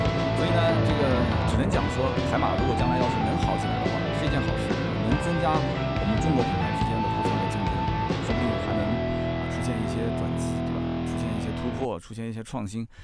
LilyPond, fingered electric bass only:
\new Staff \with { instrumentName = "Fingered electric bass" } { \clef bass \time 4/4 \key e \minor \tempo 4 = 142 a,,8 a,,8 a,,8 a,,8 a,,8 a,,8 a,,8 a,,8 | e,,8 e,,8 e,,8 e,,8 e,,8 a,,8 e,,8 e,,8 | a,,8 a,,8 a,,8 a,,8 c,8 a,,8 a,,8 a,,8 | c,8 c,8 c,8 c,8 c,8 e,8 gis,,8 a,,8 |
a,,8 a,,8 a,,8 a,,8 c,8 a,,8 a,,8 e,,8~ | e,,1~ | e,,1 | }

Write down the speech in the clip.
所以呢，这个只能讲说，海马如果将来要是能好起来的话，是一件好事啊，能增加我们中国品牌之间的互相的竞争啊，说不定还能。啊，出现一些转机，对吧？出现一些突破，出现一些创新。